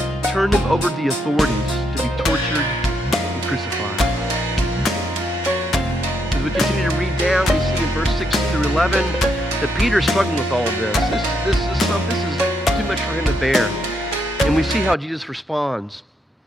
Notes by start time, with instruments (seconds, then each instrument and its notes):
Already playing: felt piano F1 F2 F3 D#4 G#4 A#4 C5, upright bass C2, twelve-string acoustic guitar D#3 G#3 C4 F4, upright piano F4, five-string banjo D#5
0.23 twelve-string acoustic guitar D#3 G#3 C4 F4, upright piano D#4, five-string banjo F#5, closed hi-hat
0.52 felt piano F1 F2 F3 D#4 G#4 C5, upright bass F1, twelve-string acoustic guitar F2 C3 D#3 G#3 C4 F4, upright piano C4, five-string banjo G#5, kick, closed hi-hat
0.81 twelve-string acoustic guitar D#3 G#3 C4 F4, upright piano D#4, closed hi-hat
1.10 twelve-string acoustic guitar D#3 G#3 C4 F4, upright piano F4, closed hi-hat
1.38 upright bass C2, twelve-string acoustic guitar F2 C3 D#3 G#3 C4 F4, felt piano F3 D#4 G#4 C5, upright piano D#4, kick, snare, closed hi-hat
1.68 twelve-string acoustic guitar D#3 G#3 C4 F4, upright piano F4, closed hi-hat
1.97 twelve-string acoustic guitar D#3 G#3 C4 F4, upright piano D#4, five-string banjo C5, closed hi-hat
2.19 five-string banjo C5
2.24 felt piano A#1 A#2 F3 C#4 A#4 C#5, upright bass A#1, twelve-string acoustic guitar A#2 F3 A#3 C#4 F4, upright piano C#4, five-string banjo C#5, kick, clap, crash
2.54 twelve-string acoustic guitar A#3 C#4 F4, upright piano D#4, ride
2.83 twelve-string acoustic guitar F3 A#3 C#4 F4, upright piano F4, kick, ride
3.12 upright bass F2, twelve-string acoustic guitar A#2 F3 A#3 C#4 F4, felt piano F3 C#4 A#4 C#5, upright piano D#4, five-string banjo F5, snare, clap, ride
3.40 twelve-string acoustic guitar F3 A#3 C#4 F4, upright piano F4, ride
3.69 twelve-string acoustic guitar A#3 C#4 F4, upright piano F#4, clap, ride
3.98 felt piano A#1 A#2 F3 C#4 A#4 C#5, upright bass A#1, twelve-string acoustic guitar A#2 F3 A#3 C#4 F4, upright piano C#4, five-string banjo F5, kick, clap, ride
4.27 twelve-string acoustic guitar A#3 C#4 F4, upright piano D#4, ride
4.57 twelve-string acoustic guitar F3 A#3 C#4 F4, upright piano F4, kick, ride
4.85 upright bass F2, twelve-string acoustic guitar A#2 F3 A#3 C#4 F4, felt piano F3 C#4 A#4 C#5, upright piano D#4, snare, clap, ride
5.14 twelve-string acoustic guitar F3 A#3 C#4 F4, upright piano F4, ride
5.44 twelve-string acoustic guitar A#3 C#4 F4, upright piano F#4, five-string banjo C#5, clap, ride
5.73 felt piano F1 F2 F3 D#4 G#4 C5, upright bass F1, twelve-string acoustic guitar F2 C3 D#3 G#3 C4 F4, upright piano C4, five-string banjo F5, kick, clap, ride
6.02 twelve-string acoustic guitar D#3 G#3 C4 F4, upright piano D#4, ride
6.32 twelve-string acoustic guitar D#3 G#3 C4 F4, upright piano F4, kick, ride
6.55 five-string banjo C#5
6.60 upright bass C2, twelve-string acoustic guitar F2 C3 D#3 G#3 C4 F4, felt piano F3 D#4 G#4 C5, upright piano D#4, five-string banjo D#5, snare, clap, ride
6.90 twelve-string acoustic guitar D#3 G#3 C4 F4, upright piano F4, ride
7.18 twelve-string acoustic guitar D#3 G#3 C4 F4, upright piano G#4, clap, ride
7.47 upright bass F1, felt piano F1 F2 F3 D#4 G#4 D#5, twelve-string acoustic guitar F2 C3 D#3 G#3 C4 F4, upright piano C4, five-string banjo D#5, kick, clap, ride
7.62 clap
7.76 twelve-string acoustic guitar D#3 G#3 C4 F4, upright piano D#4, clap, ride
8.05 twelve-string acoustic guitar D#3 G#3 C4 F4, upright piano F4, kick, clap, ride
8.20 clap
8.34 upright bass C2, twelve-string acoustic guitar F2 C3 D#3 G#3 C4 F4, felt piano F3 D#4 G#4 C5, upright piano D#4, snare, clap, ride
8.49 clap
8.63 twelve-string acoustic guitar D#3 G#3 C4 F4, upright piano F4, ride
8.78 clap
8.92 twelve-string acoustic guitar D#3 G#3 C4 F4, upright piano G#4, five-string banjo C5, clap, ride
9.07 clap
9.14 five-string banjo C5
9.21 upright bass A#1, felt piano A#1 A#2 F3 C#4 A#4 C#5, twelve-string acoustic guitar A#2 F3 A#3 C#4 F4, upright piano C#4, five-string banjo C#5, kick, clap, ride
9.50 twelve-string acoustic guitar A#3 C#4 F4, upright piano D#4, ride
9.78 twelve-string acoustic guitar F3 A#3 C#4 F4, upright piano F4, kick, ride
10.07 upright bass F2, twelve-string acoustic guitar A#2 F3 A#3 C#4 F4, felt piano F3 C#4 A#4 C#5, upright piano D#4, five-string banjo F5, snare, clap, ride
10.37 twelve-string acoustic guitar F3 A#3 C#4 F4, upright piano F4, ride
10.65 twelve-string acoustic guitar A#3 C#4 F4, upright piano F#4, clap, ride
10.94 upright bass A#1, felt piano A#1 A#2 F3 C#4 A#4 D#5, twelve-string acoustic guitar A#2 F3 A#3 C#4 F4, upright piano C#4, five-string banjo F5, kick, clap, ride
11.02 five-string banjo F#5
11.12 five-string banjo F5
11.23 twelve-string acoustic guitar A#3 C#4 F4, upright piano D#4, ride
11.52 twelve-string acoustic guitar F3 A#3 C#4 F4, upright piano F4, kick, ride
11.80 upright bass F2, twelve-string acoustic guitar A#2 F3 A#3 C#4 F4, felt piano F3 C#4 A#4 C#5, upright piano D#4, snare, clap, ride
12.09 twelve-string acoustic guitar F3 A#3 C#4 F4, upright piano F4, ride
12.39 twelve-string acoustic guitar A#3 C#4 F4, upright piano F#4, five-string banjo C#5, clap, ride
12.66 felt piano C#2 C#3 F3 A#3 G#4 C#5, upright bass C#2, twelve-string acoustic guitar C#3 F3 A#3 F4, upright piano C#4, five-string banjo F5, kick, clap, ride
12.70 twelve-string acoustic guitar G#4
12.96 twelve-string acoustic guitar A#3 F4 G#4, upright piano D#4, ride
13.25 twelve-string acoustic guitar F3 A#3 F4 G#4, upright piano F4, kick, ride
13.54 upright bass G#1, twelve-string acoustic guitar C#3 F3 A#3 F4 G#4, felt piano F3 A#3 G#4 C5, upright piano D#4, five-string banjo D#5, snare, clap, ride
13.83 twelve-string acoustic guitar F3 A#3 F4 G#4, upright piano F4, ride
14.11 twelve-string acoustic guitar A#3 F4 G#4, upright piano G#4, clap, ride
14.40 felt piano C#2 C#3 F3 A#3 G#4 C#5, upright bass C#2, twelve-string acoustic guitar C#3 F3 A#3 F4 G#4, upright piano C#4, five-string banjo C#5, kick, clap, ride
14.56 clap
14.69 twelve-string acoustic guitar A#3 F4 G#4, upright piano D#4, clap, ride
14.84 clap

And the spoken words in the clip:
turn him over to the authorities to be tortured and crucified. As we continue to read down, we see in verse 6 through 11 that Peter's struggling with all of this. This, this, is, some, this is too much for him to bear. And we see how Jesus responds.